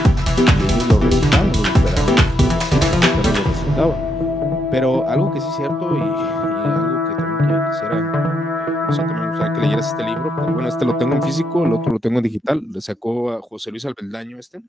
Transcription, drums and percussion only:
0.05 kick loud
0.05 closed hi-hat medium
0.17 snare medium
0.26 snare soft
0.26 closed hi-hat medium
0.26 open hi-hat loud
0.26 ride medium
0.37 snare medium
0.37 closed hi-hat medium
0.47 kick loud
0.47 snare loud
0.47 clap loud
0.47 closed hi-hat medium
0.47 open hi-hat medium
0.59 snare soft
0.69 closed hi-hat medium
0.69 open hi-hat loud
0.69 ride medium
0.80 snare soft
0.80 closed hi-hat medium
0.90 kick loud
0.90 closed hi-hat medium
1.02 closed hi-hat soft
1.11 closed hi-hat medium
1.11 open hi-hat loud
1.11 ride medium
1.22 snare soft
1.22 closed hi-hat medium
1.32 kick loud
1.32 snare loud
1.32 clap loud
1.32 closed hi-hat loud
1.32 closed hi-hat medium
1.54 closed hi-hat medium
1.54 open hi-hat loud
1.54 ride medium
1.65 clap medium
1.65 closed hi-hat medium
1.75 kick loud
1.75 closed hi-hat medium
1.75 closed hi-hat loud
1.86 snare medium
1.97 snare soft
1.97 closed hi-hat medium
1.97 open hi-hat loud
1.97 ride medium
2.08 closed hi-hat medium
2.08 closed hi-hat soft
2.18 kick loud
2.18 snare loud
2.18 clap loud
2.18 closed hi-hat medium
2.29 closed hi-hat soft
2.39 kick medium
2.39 closed hi-hat medium
2.39 open hi-hat loud
2.39 ride medium
2.50 closed hi-hat medium
2.60 snare loud
2.60 closed hi-hat medium
2.60 open hi-hat medium
2.71 snare medium
2.71 open hi-hat medium
2.81 snare loud
2.81 open hi-hat loud
2.81 open hi-hat medium
2.81 ride medium
2.93 closed hi-hat medium
3.03 snare loud
3.03 clap loud
3.03 closed hi-hat medium
3.24 closed hi-hat medium
3.24 open hi-hat loud
3.24 ride medium
3.35 clap medium
3.35 closed hi-hat soft
3.35 closed hi-hat medium

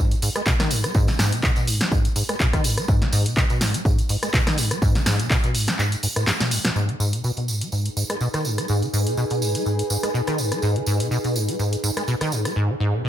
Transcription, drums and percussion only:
0.11 closed hi-hat soft
0.11 tambourine soft
0.22 open hi-hat loud
0.22 tambourine medium
0.36 cross-stick medium
0.36 closed hi-hat medium
0.36 tambourine soft
0.46 kick loud
0.46 clap loud
0.46 tambourine medium
0.60 cross-stick medium
0.60 snare medium
0.60 closed hi-hat medium
0.60 tambourine soft
0.71 open hi-hat loud
0.71 tambourine medium
0.84 cross-stick medium
0.84 closed hi-hat medium
0.84 tambourine soft
0.94 kick loud
0.94 tambourine soft
1.08 snare soft
1.08 closed hi-hat soft
1.08 tambourine soft
1.19 snare medium
1.19 open hi-hat medium
1.19 tambourine medium
1.32 closed hi-hat medium
1.32 tambourine soft
1.43 kick loud
1.43 clap loud
1.43 tambourine soft
1.56 closed hi-hat soft
1.56 tambourine soft
1.67 open hi-hat loud
1.67 tambourine medium
1.81 snare medium
1.81 closed hi-hat medium
1.81 tambourine soft
1.92 kick loud
1.92 tambourine soft
2.05 closed hi-hat medium
2.05 tambourine soft
2.16 open hi-hat loud
2.16 tambourine medium
2.29 cross-stick medium
2.29 closed hi-hat medium
2.29 tambourine soft
2.40 kick loud
2.40 clap loud
2.40 tambourine soft
2.53 kick medium
2.53 cross-stick medium
2.53 closed hi-hat soft
2.53 tambourine soft
2.64 open hi-hat loud
2.64 tambourine medium
2.78 cross-stick medium
2.78 closed hi-hat medium
2.78 tambourine soft
2.88 kick loud
2.88 tambourine soft
3.02 snare soft
3.02 closed hi-hat soft
3.13 open hi-hat loud
3.13 tambourine medium
3.26 closed hi-hat medium
3.26 tambourine soft
3.37 kick loud
3.37 clap loud
3.37 tambourine soft
3.50 closed hi-hat soft
3.50 tambourine soft
3.61 snare medium
3.61 open hi-hat loud
3.61 tambourine medium
3.74 closed hi-hat medium
3.74 tambourine soft
3.85 kick loud
3.85 tambourine soft
3.99 closed hi-hat medium
3.99 tambourine soft
4.09 open hi-hat medium
4.09 tambourine medium
4.23 cross-stick medium
4.23 closed hi-hat medium
4.23 tambourine soft
4.34 kick loud
4.34 clap loud
4.34 tambourine soft
4.47 cross-stick medium
4.47 snare medium
4.47 closed hi-hat medium
4.47 tambourine soft
4.58 open hi-hat loud
4.58 tambourine medium
4.71 cross-stick medium
4.71 closed hi-hat medium
4.71 tambourine soft
4.82 kick loud
4.82 tambourine medium
4.95 snare soft
4.95 closed hi-hat soft
4.95 tambourine soft
5.06 snare medium
5.06 open hi-hat loud
5.06 tambourine medium
5.19 closed hi-hat medium
5.19 tambourine soft
5.30 kick loud
5.30 clap loud
5.30 tambourine soft
5.43 closed hi-hat soft
5.43 tambourine soft
5.55 open hi-hat loud
5.55 tambourine medium
5.67 snare medium
5.67 closed hi-hat medium
5.67 tambourine soft
5.79 clap medium
5.79 tambourine medium
5.92 closed hi-hat medium
5.92 tambourine soft
6.03 open hi-hat loud
6.03 tambourine loud
6.16 cross-stick medium
6.16 closed hi-hat medium
6.16 tambourine soft
6.27 snare medium
6.27 clap loud
6.27 tambourine soft
6.40 snare medium
6.40 closed hi-hat medium
6.40 tambourine soft
6.51 open hi-hat loud
6.51 tambourine medium
6.65 snare medium
6.65 closed hi-hat medium
6.65 tambourine soft
6.76 tambourine soft
6.89 closed hi-hat soft
7.00 tambourine medium
7.13 closed hi-hat medium
7.13 tambourine soft
7.24 tambourine soft
7.37 closed hi-hat soft
7.37 tambourine soft
7.48 tambourine medium
7.61 closed hi-hat medium
7.61 tambourine soft
7.72 tambourine soft
7.85 closed hi-hat soft
7.85 tambourine soft
7.97 tambourine medium
8.10 cross-stick medium
8.10 closed hi-hat medium
8.10 tambourine soft
8.21 tambourine soft
8.34 cross-stick medium
8.34 closed hi-hat soft
8.34 tambourine soft
8.45 tambourine medium
8.58 cross-stick medium
8.58 closed hi-hat medium
8.58 tambourine soft
8.68 tambourine medium
8.82 closed hi-hat soft
8.82 tambourine soft
8.94 tambourine loud
9.06 closed hi-hat medium
9.06 tambourine soft
9.17 tambourine soft
9.30 closed hi-hat soft
9.30 tambourine soft
9.42 tambourine medium
9.55 closed hi-hat medium
9.55 tambourine soft
9.66 tambourine soft
9.79 closed hi-hat soft
9.79 tambourine soft
9.90 tambourine medium
10.03 cross-stick medium
10.03 closed hi-hat medium
10.03 tambourine soft
10.15 tambourine medium
10.27 cross-stick medium
10.27 closed hi-hat soft
10.27 tambourine soft
10.38 tambourine medium
10.52 cross-stick medium
10.52 closed hi-hat medium
10.52 tambourine soft
10.62 tambourine soft
10.76 closed hi-hat soft
10.86 tambourine medium
11.00 closed hi-hat medium
11.00 tambourine soft
11.11 tambourine soft
11.24 closed hi-hat soft
11.24 tambourine soft
11.36 tambourine medium
11.49 closed hi-hat medium
11.49 tambourine soft
11.59 tambourine medium
11.73 closed hi-hat soft
11.73 tambourine soft
11.84 tambourine loud
11.97 cross-stick medium
11.97 closed hi-hat medium
11.97 tambourine soft
12.08 tambourine soft
12.21 cross-stick medium
12.21 closed hi-hat soft
12.21 tambourine soft
12.32 tambourine medium
12.45 cross-stick medium
12.45 closed hi-hat medium
12.45 tambourine soft

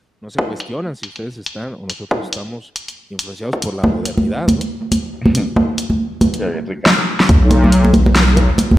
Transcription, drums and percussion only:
0.39 kick loud
0.60 closed hi-hat medium
1.03 closed hi-hat medium
1.16 closed hi-hat soft
1.46 closed hi-hat medium
1.90 closed hi-hat medium
2.11 kick loud
2.33 closed hi-hat medium
2.76 closed hi-hat medium
2.88 closed hi-hat soft
3.19 closed hi-hat medium
3.53 kick medium
3.62 closed hi-hat medium
3.84 kick loud
3.84 high conga medium
4.05 closed hi-hat medium
4.18 high conga medium
4.48 closed hi-hat medium
4.48 high conga medium
4.61 closed hi-hat soft
4.92 closed hi-hat medium
4.92 high conga medium
5.26 high conga medium
5.35 closed hi-hat medium
5.56 kick loud
5.56 high conga medium
5.78 closed hi-hat medium
5.90 high conga medium
6.21 closed hi-hat medium
6.21 high conga medium
6.34 closed hi-hat soft
6.86 snare loud
7.20 snare medium
7.29 kick loud
7.29 closed hi-hat medium
7.29 muted conga soft
7.29 high conga medium
7.51 closed hi-hat medium
7.51 muted conga medium
7.64 high conga medium
7.72 closed hi-hat medium
7.84 muted conga medium
7.94 closed hi-hat soft
7.94 high conga medium
8.06 muted conga medium
8.15 snare loud
8.15 closed hi-hat medium
8.37 closed hi-hat medium
8.37 muted conga soft
8.37 high conga medium
8.58 closed hi-hat medium
8.58 muted conga medium
8.71 high conga medium

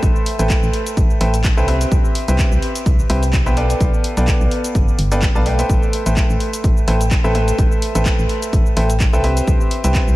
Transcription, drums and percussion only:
0.03 kick loud
0.03 closed hi-hat medium
0.03 shaker soft
0.16 shaker soft
0.26 open hi-hat loud
0.39 closed hi-hat medium
0.39 shaker medium
0.50 kick loud
0.50 clap loud
0.50 closed hi-hat medium
0.50 shaker medium
0.63 shaker soft
0.73 open hi-hat loud
0.86 closed hi-hat medium
0.86 shaker medium
0.97 kick loud
0.97 closed hi-hat medium
0.97 shaker medium
1.10 shaker soft
1.21 open hi-hat loud
1.34 closed hi-hat medium
1.34 shaker medium
1.44 kick loud
1.44 clap loud
1.44 closed hi-hat medium
1.44 shaker medium
1.58 shaker soft
1.68 open hi-hat loud
1.81 closed hi-hat medium
1.81 shaker medium
1.92 kick loud
1.92 closed hi-hat soft
1.92 shaker medium
2.05 shaker soft
2.15 open hi-hat loud
2.28 closed hi-hat medium
2.28 shaker medium
2.39 kick loud
2.39 clap loud
2.39 closed hi-hat medium
2.39 shaker medium
2.52 shaker soft
2.62 open hi-hat medium
2.75 closed hi-hat medium
2.75 shaker medium
2.86 kick loud
2.86 closed hi-hat medium
2.86 shaker medium
2.99 shaker soft
3.10 open hi-hat loud
3.23 closed hi-hat medium
3.23 shaker medium
3.33 kick loud
3.33 clap loud
3.33 closed hi-hat medium
3.33 shaker medium
3.47 shaker soft
3.57 open hi-hat loud
3.70 closed hi-hat medium
3.70 shaker medium
3.81 kick loud
3.81 closed hi-hat soft
3.81 shaker medium
3.94 shaker soft
4.04 open hi-hat loud
4.17 closed hi-hat medium
4.17 shaker medium
4.28 kick loud
4.28 clap loud
4.28 closed hi-hat medium
4.28 shaker medium
4.41 shaker soft
4.51 open hi-hat medium
4.64 closed hi-hat medium
4.64 shaker medium
4.75 kick loud
4.75 closed hi-hat soft
4.75 shaker medium
4.88 shaker soft
4.99 open hi-hat loud
5.12 closed hi-hat medium
5.12 shaker medium
5.22 kick loud
5.22 clap loud
5.22 closed hi-hat soft
5.22 shaker medium
5.35 shaker soft
5.46 open hi-hat loud
5.59 closed hi-hat medium
5.59 shaker medium
5.70 kick loud
5.70 closed hi-hat soft
5.70 shaker medium
5.83 shaker soft
5.93 open hi-hat loud
6.06 closed hi-hat medium
6.06 shaker medium
6.17 kick loud
6.17 clap loud
6.17 closed hi-hat soft
6.17 shaker medium
6.30 shaker soft
6.40 open hi-hat medium
6.53 closed hi-hat medium
6.53 shaker medium
6.64 kick loud
6.64 closed hi-hat medium
6.64 shaker medium
6.77 shaker soft
6.88 open hi-hat loud
7.01 closed hi-hat medium
7.01 shaker medium
7.11 kick loud
7.11 clap loud
7.11 closed hi-hat soft
7.11 shaker medium
7.25 shaker soft
7.35 open hi-hat medium
7.48 closed hi-hat medium
7.48 shaker medium
7.59 kick loud
7.59 closed hi-hat medium
7.59 shaker medium
7.72 shaker soft
7.82 open hi-hat loud
7.95 closed hi-hat medium
7.95 shaker medium
8.06 kick loud
8.06 clap loud
8.06 closed hi-hat medium
8.06 shaker medium
8.19 shaker soft
8.29 open hi-hat medium
8.42 closed hi-hat medium
8.42 shaker medium
8.53 kick loud
8.53 closed hi-hat medium
8.53 shaker medium
8.66 shaker soft
8.77 open hi-hat loud
8.90 closed hi-hat medium
8.90 shaker medium
9.00 kick loud
9.00 clap loud
9.00 closed hi-hat medium
9.00 shaker medium
9.13 shaker soft
9.24 open hi-hat medium
9.37 closed hi-hat medium
9.37 shaker medium
9.48 kick loud
9.48 closed hi-hat medium
9.48 shaker medium
9.61 shaker soft
9.71 open hi-hat loud
9.84 closed hi-hat medium
9.84 shaker medium
9.95 kick loud
9.95 clap loud
9.95 closed hi-hat medium
9.95 shaker medium
10.08 shaker soft

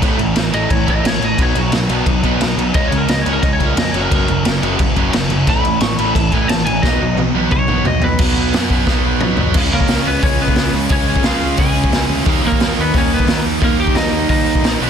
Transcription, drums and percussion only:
0.02 kick loud
0.02 crash medium
0.19 crash medium
0.36 snare loud
0.36 crash medium
0.53 crash medium
0.70 kick loud
0.70 crash medium
0.87 kick medium
0.87 crash medium
1.05 snare loud
1.05 crash loud
1.22 crash medium
1.38 kick loud
1.38 crash medium
1.55 crash medium
1.72 snare medium
1.72 crash medium
1.89 crash medium
2.06 kick loud
2.06 crash medium
2.23 kick medium
2.23 crash soft
2.41 snare loud
2.41 crash medium
2.59 crash medium
2.74 kick loud
2.74 crash medium
2.92 crash medium
3.08 snare loud
3.08 crash medium
3.26 crash medium
3.43 kick loud
3.43 crash medium
3.60 kick medium
3.60 crash medium
3.77 snare loud
3.77 crash loud
3.94 crash medium
4.11 kick loud
4.11 crash medium
4.28 crash medium
4.45 snare loud
4.45 crash medium
4.63 crash medium
4.79 kick loud
4.79 crash medium
4.96 kick medium
4.96 crash medium
5.13 snare loud
5.13 crash medium
5.30 crash medium
5.47 kick loud
5.47 crash medium
5.65 crash medium
5.80 snare loud
5.80 crash medium
5.98 crash medium
6.15 kick loud
6.15 crash medium
6.32 kick medium
6.32 crash medium
6.49 snare loud
6.49 crash loud
6.66 crash medium
6.83 kick loud
6.83 snare medium
7.17 high tom medium
7.51 kick loud
7.51 mid tom medium
7.68 mid tom medium
7.85 floor tom loud
8.02 floor tom loud
8.19 kick loud
8.19 crash loud
8.53 snare loud
8.53 open hi-hat medium
8.70 kick medium
8.87 kick loud
8.87 snare medium
9.21 mid tom loud
9.37 floor tom loud
9.54 kick loud
9.54 crash loud
9.80 kick medium
9.88 snare loud
9.88 open hi-hat medium
10.22 kick loud
10.22 open hi-hat medium
10.48 kick medium
10.55 snare loud
10.55 open hi-hat medium
10.89 kick loud
10.89 open hi-hat medium
11.16 kick medium
11.23 snare loud
11.23 open hi-hat medium
11.57 kick loud
11.57 open hi-hat medium
11.84 kick medium
11.92 snare loud
11.92 open hi-hat medium
12.26 kick loud
12.26 open hi-hat medium
12.52 kick medium
12.60 snare loud
12.60 open hi-hat medium
12.94 kick loud
12.94 open hi-hat medium
13.19 kick medium
13.27 snare loud
13.27 open hi-hat medium
13.62 kick loud
13.62 open hi-hat medium
13.87 kick medium
13.95 snare loud
13.95 open hi-hat medium
14.29 kick loud
14.29 open hi-hat medium
14.55 kick medium
14.64 snare loud
14.64 open hi-hat medium

